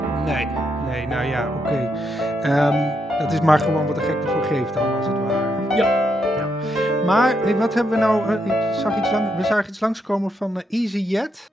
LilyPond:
<<
  \new Staff \with { instrumentName = "Grand piano" } { \time 3/4 \key a \dorian \tempo 4 = 114 << { r8 g''8 a''4 fis''8 d''8 | r2. | r2. | r2. |
r2. | r2. | } \\ { <c' e' g'>2 r4 | <cis'' e''>4 <cis'' e''>8. <e'' g''>16 <cis'' fis''>8. <d'' f''>16~ | <d'' f''>8. <b' d''>8. <a' c''>8 <g' b'>8. r16 | <g' d''>4 <g' d''>8. <d'' fis''>16 <c'' e''>8. <a' d''>16~ |
<a' d''>8. <a' c''>8. <g' b'>8 <fis' a'>8. r16 | <cis'' e''>4 <cis'' e''>8. <e'' g''>16 <cis'' fis''>8. <cis'' e''>16 | } >> }
  \new Staff \with { instrumentName = "Grand piano" } { \clef bass \time 3/4 \key a \dorian d,8 b,8 d,8 a,8 d8 fis8 | a,8 e8 a8 cis'4. | g,8 d8 b8 d'4. | c8 g8 e'8 g4. |
d8 a8 d'8 a4. | a,8 e8 a8 cis'4. | }
>>